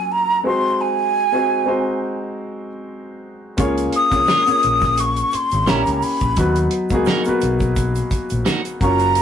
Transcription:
Already playing: grand piano F#3 A#3 C#4 F4 A#4, flute G#5
0.12 flute A#5
0.44 grand piano G#3 C4 D#4 F#4 C5, flute C6
0.81 flute G#5
1.32 grand piano G#3 C4 D#4 F#4 C5
1.66 grand piano G#3 C4 D#4 F#4 C5
3.57 fingered electric bass C#2, grand piano A#3 C#4 F4 G#4 C#5, kick, closed hi-hat, shaker
3.78 closed hi-hat, shaker
3.93 flute D#6, closed hi-hat
4.10 fingered electric bass C2, grand piano A#3 C#4 F4 G#4 C#5, kick, snare, closed hi-hat, shaker
4.28 clean electric guitar G#3 C#4 F4 A#4, snare, shaker
4.46 grand piano A#3 C#4 F4 G#4 C#5, muted fingered electric bass stroke, closed hi-hat, shaker
4.62 fingered electric bass A#1, closed hi-hat, shaker
4.81 kick, snare, closed hi-hat, shaker
4.97 flute C#6, closed hi-hat, shaker
5.17 closed hi-hat, shaker
5.32 flute C6, muted fingered electric bass stroke, closed hi-hat, shaker
5.51 fingered electric bass G#1, closed hi-hat, shaker
5.66 fingered electric bass A#1, clean electric guitar G3 C#4 E4 A#4, grand piano A#3 C#4 E4 G4 C#5, flute A#5, snare, shaker
5.86 fingered electric bass C#2, closed hi-hat, shaker
6.02 flute B5, open hi-hat, shaker
6.20 fingered electric bass A#1, kick, closed hi-hat, shaker
6.36 fingered electric bass D#2, grand piano F#3 B3 D#4 F#4 B4, kick, closed hi-hat, shaker
6.55 closed hi-hat, shaker
6.71 closed hi-hat
6.90 fingered electric bass C#2, grand piano A#3 B3 D#4 F#4, kick, closed hi-hat, shaker
6.94 grand piano G#4
7.05 clean electric guitar A#3 D#4 F#4 A#4, snare, shaker
7.25 grand piano B3 D#4 F#4 A#4, muted fingered electric bass stroke, closed hi-hat, shaker
7.29 grand piano B4
7.41 fingered electric bass B1, closed hi-hat, shaker
7.60 kick, closed hi-hat, shaker
7.76 kick, closed hi-hat, shaker
7.95 closed hi-hat, shaker
8.11 kick, closed hi-hat, shaker
8.30 fingered electric bass A#1, closed hi-hat, shaker
8.45 clean electric guitar A#3 D#4 F#4 A#4, snare, shaker
8.65 closed hi-hat, shaker
8.80 fingered electric bass F#1, grand piano A#3 C#4 F4 F#4 C#5, flute A#5, kick, closed hi-hat, shaker
8.99 closed hi-hat, shaker
9.15 closed hi-hat, shaker

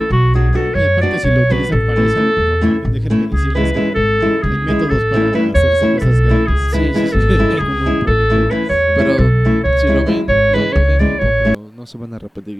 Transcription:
Already playing: clarinet A4
0.10 upright bass B1, clarinet F#4
0.34 nylon-string guitar F#3 B3 D4 F#4, clarinet G#4
0.53 nylon-string guitar F#3 B3 D4 F#4, clarinet A4
0.74 upright bass F#2, clarinet C#5
1.01 nylon-string guitar F#3 B3 D4 F#4, clarinet D5
1.24 upright bass B1, clarinet C#5
1.50 nylon-string guitar F#3 B3 D4 F#4, clarinet B4
1.72 upright bass A1, clarinet A4
1.96 nylon-string guitar E3 A3 C#4 E4
2.15 nylon-string guitar E3 A3 C#4 E4
2.37 upright bass E2
2.61 nylon-string guitar E3 A3 C#4 E4
2.85 upright bass A1
3.10 nylon-string guitar E3 A3 C#4 E4
3.32 upright bass C#2, clarinet G#4
3.55 nylon-string guitar E3 G#3 C#4 E4, clarinet B4
3.74 nylon-string guitar E3 G#3 C#4 E4
3.94 upright bass G#1, clarinet A4
4.20 nylon-string guitar E3 G#3 C#4 E4
4.42 upright bass C#2, clarinet G#4
4.68 nylon-string guitar E3 G#3 C#4 E4
4.89 upright bass A1, clarinet A4
5.14 nylon-string guitar E3 A3 C#4 E4
5.33 nylon-string guitar E3 A3 C#4 E4, clarinet B4
5.55 upright bass E2, clarinet C#5
5.81 nylon-string guitar E3 A3 C#4 E4
5.98 upright bass B1, clarinet A4 B4
6.29 nylon-string guitar E3 A3 C#4 E4
6.47 upright bass C#2, clarinet G#4
6.73 nylon-string guitar E3 G#3 C#4 E4, clarinet B4
6.94 nylon-string guitar E3 G#3 C#4 E4
7.12 upright bass G#1, clarinet A4
7.39 nylon-string guitar E3 G#3 C#4 E4
7.58 upright bass C#2, clarinet G#4
7.85 nylon-string guitar E3 G#3 C#4 E4
8.07 upright bass A1, clarinet A4
8.30 nylon-string guitar E3 A3 C#4 E4
8.51 nylon-string guitar E3 A3 C#4 E4, clarinet B4
8.69 upright bass E2, clarinet C#5
8.99 nylon-string guitar E3 A3 C#4 E4
9.18 upright bass B1, clarinet A4
9.45 nylon-string guitar E3 A3 C#4 E4
9.64 upright bass C#2, clarinet C#5
9.87 nylon-string guitar E3 G#3 C#4 E4
10.06 nylon-string guitar E3 G#3 C#4 E4
10.28 upright bass G#1, clarinet C#5
10.53 nylon-string guitar E3 G#3 C#4 E4, clarinet B4
10.73 upright bass C#2, clarinet C#5
10.99 nylon-string guitar E3 G#3 C#4 E4, clarinet D5
11.19 upright bass A1, clarinet C#5
11.45 nylon-string guitar E3 A3 C#4 E4

